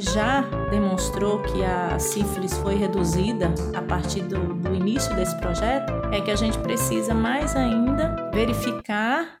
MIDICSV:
0, 0, Header, 1, 5, 480
1, 0, Start_track
1, 0, Tempo, 612245
1, 50, Time_signature, 4, 2, 24, 8
1, 6913, End_track
2, 0, Start_track
2, 0, Title_t, "Analog synth lead"
2, 0, Program_c, 0, 81
2, 49, Note_on_c, 0, 73, 110
2, 384, Note_off_c, 0, 73, 0
2, 407, Note_on_c, 0, 73, 107
2, 768, Note_on_c, 0, 71, 105
2, 780, Note_off_c, 0, 73, 0
2, 1368, Note_on_c, 0, 69, 96
2, 1380, Note_off_c, 0, 71, 0
2, 1722, Note_off_c, 0, 69, 0
2, 1727, Note_on_c, 0, 67, 89
2, 1952, Note_off_c, 0, 67, 0
2, 1966, Note_on_c, 0, 69, 92
2, 2191, Note_off_c, 0, 69, 0
2, 2208, Note_on_c, 0, 69, 85
2, 3137, Note_off_c, 0, 69, 0
2, 3891, Note_on_c, 0, 76, 113
2, 4225, Note_off_c, 0, 76, 0
2, 4252, Note_on_c, 0, 76, 109
2, 4611, Note_on_c, 0, 74, 107
2, 4623, Note_off_c, 0, 76, 0
2, 5208, Note_off_c, 0, 74, 0
2, 5213, Note_on_c, 0, 72, 101
2, 5546, Note_off_c, 0, 72, 0
2, 5571, Note_on_c, 0, 69, 88
2, 5678, Note_off_c, 0, 69, 0
2, 5812, Note_on_c, 0, 76, 108
2, 6146, Note_off_c, 0, 76, 0
2, 6172, Note_on_c, 0, 76, 103
2, 6506, Note_off_c, 0, 76, 0
2, 6530, Note_on_c, 0, 74, 106
2, 6913, Note_off_c, 0, 74, 0
2, 6913, End_track
3, 0, Start_track
3, 0, Title_t, "Synth arpeggio sound"
3, 0, Program_c, 1, 84
3, 51, Note_on_c, 1, 73, 102
3, 130, Note_off_c, 1, 73, 0
3, 171, Note_on_c, 1, 67, 78
3, 250, Note_off_c, 1, 67, 0
3, 291, Note_on_c, 1, 55, 75
3, 370, Note_off_c, 1, 55, 0
3, 410, Note_on_c, 1, 73, 80
3, 490, Note_off_c, 1, 73, 0
3, 770, Note_on_c, 1, 73, 90
3, 849, Note_off_c, 1, 73, 0
3, 889, Note_on_c, 1, 67, 77
3, 969, Note_off_c, 1, 67, 0
3, 1009, Note_on_c, 1, 55, 87
3, 1089, Note_off_c, 1, 55, 0
3, 1129, Note_on_c, 1, 73, 85
3, 1209, Note_off_c, 1, 73, 0
3, 1249, Note_on_c, 1, 67, 84
3, 1329, Note_off_c, 1, 67, 0
3, 1370, Note_on_c, 1, 55, 70
3, 1450, Note_off_c, 1, 55, 0
3, 1490, Note_on_c, 1, 73, 95
3, 1569, Note_off_c, 1, 73, 0
3, 1609, Note_on_c, 1, 67, 76
3, 1689, Note_off_c, 1, 67, 0
3, 1730, Note_on_c, 1, 55, 75
3, 1809, Note_off_c, 1, 55, 0
3, 1850, Note_on_c, 1, 73, 85
3, 1929, Note_off_c, 1, 73, 0
3, 1970, Note_on_c, 1, 65, 99
3, 2050, Note_off_c, 1, 65, 0
3, 2090, Note_on_c, 1, 53, 70
3, 2170, Note_off_c, 1, 53, 0
3, 2210, Note_on_c, 1, 74, 91
3, 2290, Note_off_c, 1, 74, 0
3, 2330, Note_on_c, 1, 65, 75
3, 2409, Note_off_c, 1, 65, 0
3, 2450, Note_on_c, 1, 53, 78
3, 2529, Note_off_c, 1, 53, 0
3, 2569, Note_on_c, 1, 74, 80
3, 2649, Note_off_c, 1, 74, 0
3, 2690, Note_on_c, 1, 65, 85
3, 2770, Note_off_c, 1, 65, 0
3, 2809, Note_on_c, 1, 53, 71
3, 2889, Note_off_c, 1, 53, 0
3, 2929, Note_on_c, 1, 74, 95
3, 3009, Note_off_c, 1, 74, 0
3, 3048, Note_on_c, 1, 65, 79
3, 3128, Note_off_c, 1, 65, 0
3, 3168, Note_on_c, 1, 53, 82
3, 3248, Note_off_c, 1, 53, 0
3, 3289, Note_on_c, 1, 74, 81
3, 3369, Note_off_c, 1, 74, 0
3, 3409, Note_on_c, 1, 65, 91
3, 3489, Note_off_c, 1, 65, 0
3, 3529, Note_on_c, 1, 53, 69
3, 3609, Note_off_c, 1, 53, 0
3, 3649, Note_on_c, 1, 74, 86
3, 3729, Note_off_c, 1, 74, 0
3, 3769, Note_on_c, 1, 65, 79
3, 3849, Note_off_c, 1, 65, 0
3, 3888, Note_on_c, 1, 72, 105
3, 3969, Note_off_c, 1, 72, 0
3, 4008, Note_on_c, 1, 64, 81
3, 4088, Note_off_c, 1, 64, 0
3, 4128, Note_on_c, 1, 52, 74
3, 4208, Note_off_c, 1, 52, 0
3, 4248, Note_on_c, 1, 72, 82
3, 4329, Note_off_c, 1, 72, 0
3, 4609, Note_on_c, 1, 72, 93
3, 4689, Note_off_c, 1, 72, 0
3, 4729, Note_on_c, 1, 64, 77
3, 4809, Note_off_c, 1, 64, 0
3, 4849, Note_on_c, 1, 52, 82
3, 4929, Note_off_c, 1, 52, 0
3, 4969, Note_on_c, 1, 72, 82
3, 5049, Note_off_c, 1, 72, 0
3, 5089, Note_on_c, 1, 64, 86
3, 5169, Note_off_c, 1, 64, 0
3, 5209, Note_on_c, 1, 52, 70
3, 5289, Note_off_c, 1, 52, 0
3, 5329, Note_on_c, 1, 72, 93
3, 5409, Note_off_c, 1, 72, 0
3, 5449, Note_on_c, 1, 64, 77
3, 5529, Note_off_c, 1, 64, 0
3, 5569, Note_on_c, 1, 52, 77
3, 5649, Note_off_c, 1, 52, 0
3, 5689, Note_on_c, 1, 72, 87
3, 5769, Note_off_c, 1, 72, 0
3, 5810, Note_on_c, 1, 64, 99
3, 5889, Note_off_c, 1, 64, 0
3, 5929, Note_on_c, 1, 52, 70
3, 6009, Note_off_c, 1, 52, 0
3, 6048, Note_on_c, 1, 71, 90
3, 6129, Note_off_c, 1, 71, 0
3, 6169, Note_on_c, 1, 64, 76
3, 6249, Note_off_c, 1, 64, 0
3, 6289, Note_on_c, 1, 52, 76
3, 6369, Note_off_c, 1, 52, 0
3, 6410, Note_on_c, 1, 71, 80
3, 6489, Note_off_c, 1, 71, 0
3, 6529, Note_on_c, 1, 64, 85
3, 6609, Note_off_c, 1, 64, 0
3, 6649, Note_on_c, 1, 52, 72
3, 6729, Note_off_c, 1, 52, 0
3, 6770, Note_on_c, 1, 71, 99
3, 6849, Note_off_c, 1, 71, 0
3, 6913, End_track
4, 0, Start_track
4, 0, Title_t, "Analog synth pad"
4, 0, Program_c, 2, 89
4, 49, Note_on_c, 2, 49, 78
4, 49, Note_on_c, 2, 57, 72
4, 49, Note_on_c, 2, 67, 83
4, 1950, Note_off_c, 2, 49, 0
4, 1950, Note_off_c, 2, 67, 0
4, 1970, Note_on_c, 2, 50, 77
4, 1971, Note_on_c, 2, 65, 84
4, 3871, Note_off_c, 2, 50, 0
4, 3871, Note_off_c, 2, 65, 0
4, 3888, Note_on_c, 2, 48, 73
4, 3888, Note_on_c, 2, 64, 81
4, 5778, Note_off_c, 2, 57, 0
4, 5790, Note_off_c, 2, 48, 0
4, 5811, Note_on_c, 2, 47, 79
4, 5812, Note_on_c, 2, 56, 68
4, 6913, Note_off_c, 2, 47, 0
4, 6913, Note_off_c, 2, 56, 0
4, 6913, Note_off_c, 2, 64, 0
4, 6913, End_track
5, 0, Start_track
5, 0, Title_t, "Analog synth bass"
5, 0, Program_c, 3, 38
5, 50, Note_on_c, 3, 33, 108
5, 146, Note_off_c, 3, 33, 0
5, 170, Note_on_c, 3, 33, 99
5, 266, Note_off_c, 3, 33, 0
5, 410, Note_on_c, 3, 33, 101
5, 506, Note_off_c, 3, 33, 0
5, 530, Note_on_c, 3, 33, 102
5, 626, Note_off_c, 3, 33, 0
5, 770, Note_on_c, 3, 33, 101
5, 866, Note_off_c, 3, 33, 0
5, 890, Note_on_c, 3, 33, 89
5, 986, Note_off_c, 3, 33, 0
5, 1131, Note_on_c, 3, 33, 99
5, 1226, Note_off_c, 3, 33, 0
5, 1250, Note_on_c, 3, 33, 107
5, 1346, Note_off_c, 3, 33, 0
5, 1490, Note_on_c, 3, 37, 91
5, 1586, Note_off_c, 3, 37, 0
5, 1730, Note_on_c, 3, 38, 94
5, 1826, Note_off_c, 3, 38, 0
5, 1970, Note_on_c, 3, 38, 107
5, 2066, Note_off_c, 3, 38, 0
5, 2090, Note_on_c, 3, 38, 105
5, 2186, Note_off_c, 3, 38, 0
5, 2330, Note_on_c, 3, 38, 101
5, 2426, Note_off_c, 3, 38, 0
5, 2450, Note_on_c, 3, 38, 98
5, 2546, Note_off_c, 3, 38, 0
5, 2689, Note_on_c, 3, 38, 96
5, 2785, Note_off_c, 3, 38, 0
5, 2809, Note_on_c, 3, 38, 100
5, 2905, Note_off_c, 3, 38, 0
5, 3050, Note_on_c, 3, 38, 109
5, 3146, Note_off_c, 3, 38, 0
5, 3169, Note_on_c, 3, 38, 96
5, 3265, Note_off_c, 3, 38, 0
5, 3409, Note_on_c, 3, 40, 99
5, 3506, Note_off_c, 3, 40, 0
5, 3649, Note_on_c, 3, 41, 87
5, 3745, Note_off_c, 3, 41, 0
5, 3889, Note_on_c, 3, 33, 110
5, 3985, Note_off_c, 3, 33, 0
5, 4009, Note_on_c, 3, 33, 98
5, 4105, Note_off_c, 3, 33, 0
5, 4249, Note_on_c, 3, 33, 98
5, 4345, Note_off_c, 3, 33, 0
5, 4369, Note_on_c, 3, 33, 100
5, 4465, Note_off_c, 3, 33, 0
5, 4609, Note_on_c, 3, 33, 103
5, 4705, Note_off_c, 3, 33, 0
5, 4730, Note_on_c, 3, 33, 103
5, 4826, Note_off_c, 3, 33, 0
5, 4970, Note_on_c, 3, 33, 93
5, 5066, Note_off_c, 3, 33, 0
5, 5091, Note_on_c, 3, 33, 102
5, 5186, Note_off_c, 3, 33, 0
5, 5330, Note_on_c, 3, 36, 98
5, 5426, Note_off_c, 3, 36, 0
5, 5570, Note_on_c, 3, 38, 93
5, 5666, Note_off_c, 3, 38, 0
5, 5810, Note_on_c, 3, 32, 107
5, 5906, Note_off_c, 3, 32, 0
5, 5930, Note_on_c, 3, 32, 99
5, 6026, Note_off_c, 3, 32, 0
5, 6169, Note_on_c, 3, 32, 92
5, 6266, Note_off_c, 3, 32, 0
5, 6290, Note_on_c, 3, 32, 98
5, 6386, Note_off_c, 3, 32, 0
5, 6530, Note_on_c, 3, 32, 101
5, 6626, Note_off_c, 3, 32, 0
5, 6650, Note_on_c, 3, 32, 91
5, 6746, Note_off_c, 3, 32, 0
5, 6913, End_track
0, 0, End_of_file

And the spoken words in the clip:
já demonstrou que a sífilis foi reduzida a partir do, do início desse projeto, é que a gente precisa mais ainda verificar